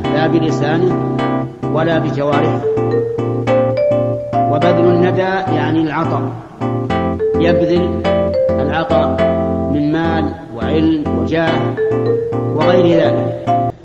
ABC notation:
X:1
M:4/4
L:1/16
Q:"Swing 16ths" 1/4=105
K:Bblyd
V:1 name="Marimba"
z16 | z2 A2 B4 c2 d4 f2 | d12 z4 | z2 A2 c4 d2 c4 e2 |
e12 z4 | z2 A2 B4 c2 d4 f2 |]
V:2 name="Tine electric piano"
[C,B,DEG]3 [C,B,DEG]3 [C,B,DEG]2 [C,B,DEG]2 z [C,B,DEG] z [C,B,DEG] z2 | [B,,CDFG]2 z [B,,CDFG] z2 [B,,CDFG]2 [B,,CDFG]2 z [B,,CDFG] z2 [B,,CDFG]2 | [B,,CDFG]4 z2 [B,,CDFG]2 z2 [B,,CDFG]2 z2 [B,,CDFG]2 | [F,,A,CEG]2 z [F,,A,CEG] z2 [F,,A,CEG]2 [F,,A,CEG]2 z [F,,A,CEG] z2 [F,,A,CEG]2 |
[F,,A,CEG]4 z2 [F,,A,CEG]2 z2 [F,,A,CEG]2 z [F,,A,CEG] z2 | [B,,CDFG]2 z [B,,CDFG] z2 [B,,CDFG]2 [B,,CDFG]2 z [B,,CDFG] z2 [B,,CDFG]2 |]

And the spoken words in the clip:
لا بلسانه ولا بجوارحه. وبذل الندى يعني العطاء. يبذل العطاء من مال وعلم وجاه وغير ذلك.